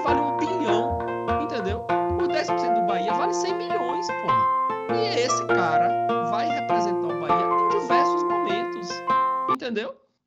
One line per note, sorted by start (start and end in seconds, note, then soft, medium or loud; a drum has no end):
0.00 0.13 F3 medium
0.00 1.27 C4 medium
0.00 0.53 F4 medium
0.00 1.07 C5 medium
0.07 0.66 A#2 medium
0.07 1.18 D5 medium
0.07 2.04 A#5 medium
0.07 calabash thump medium
0.07 calabash click medium
0.28 calabash click soft
0.39 calabash click soft
0.47 1.50 E5 medium
0.47 calabash click soft
0.60 calabash click soft
0.68 2.53 A#2 medium
0.68 calabash click medium
0.80 calabash click soft
0.90 calabash thump medium
1.00 calabash click soft
1.08 2.26 C5 medium
1.08 calabash click soft
1.28 2.55 A#3 medium
1.28 calabash thump medium
1.28 calabash click medium
1.60 calabash click soft
1.68 calabash thump medium
1.89 2.47 F3 medium
1.89 calabash click medium
1.99 calabash click soft
2.10 calabash thump medium
2.20 calabash click medium
2.29 3.29 F5 medium
2.48 3.08 F3 medium
2.48 3.80 A4 medium
2.67 3.09 F5 medium
2.89 4.16 A#4 medium
3.08 4.94 F3 medium
3.08 3.49 F4 medium
3.08 3.46 A5 loud
3.49 3.69 F4 medium
3.70 5.21 F4 medium
3.89 4.26 A5 medium
4.09 5.28 C5 medium
4.28 6.09 C4 medium
4.28 4.66 C6 loud
4.69 5.55 A4 medium
4.89 5.48 A#2 medium
4.89 6.00 D5 medium
5.28 6.32 E5 medium
5.28 5.38 D6 medium
5.49 7.34 A#2 medium
5.49 5.89 A#4 medium
5.49 5.70 F6 medium
5.72 6.66 F5 medium
5.89 7.17 A#4 medium
6.09 7.35 A#3 medium
6.50 7.50 F5 medium
6.69 7.28 F3 medium
7.09 8.20 D5 medium
7.29 7.88 F3 medium
7.29 8.61 A4 medium
7.29 7.50 D6 medium
7.51 7.70 C6 medium
7.70 8.97 A#4 medium
7.70 7.80 A5 medium
7.89 9.55 F3 medium
7.89 8.29 F4 medium
7.89 8.46 C6 medium
8.30 8.49 F4 medium
8.49 9.55 F4 medium
8.90 9.55 C5 medium
9.07 9.55 C4 medium
9.07 9.49 C6 medium
9.49 9.55 A4 medium
9.49 9.55 D6 medium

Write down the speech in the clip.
vale um bilhão, entendeu? O 10% do Bahia vale 100 milhões, porra. E esse cara vai representar o Bahia em diversos momentos, entendeu?